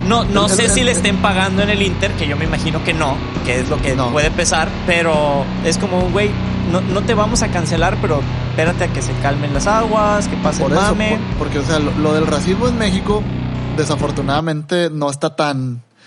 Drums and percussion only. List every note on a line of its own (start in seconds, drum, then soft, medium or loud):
0.25 kick loud
0.25 snare soft
0.25 crash medium
0.69 kick loud
0.69 crash medium
1.13 crash medium
1.57 snare loud
1.57 crash medium
2.02 crash medium
2.46 kick loud
2.46 crash medium
2.90 crash medium
3.34 snare loud
3.34 crash medium
3.79 kick medium
3.79 crash medium
4.23 kick loud
4.23 crash medium
4.68 crash medium
5.12 snare loud
5.12 crash medium
5.57 crash medium
6.01 kick loud
6.01 crash medium
6.46 crash medium
6.90 snare loud
6.90 crash medium
7.33 kick medium
7.33 snare soft
7.33 crash medium
7.78 kick loud
7.78 crash medium
8.23 crash medium
8.66 snare loud
8.66 crash medium
9.11 crash medium
9.55 kick loud
9.55 crash loud
9.99 crash medium
10.43 snare loud
10.43 crash loud
10.88 kick loud
10.88 crash medium
11.32 kick loud
11.32 crash medium
11.76 crash medium
12.23 snare medium
12.65 mid tom medium
12.88 floor tom medium
13.10 kick loud
13.10 open hi-hat medium
13.54 open hi-hat medium
13.99 snare loud
13.99 open hi-hat medium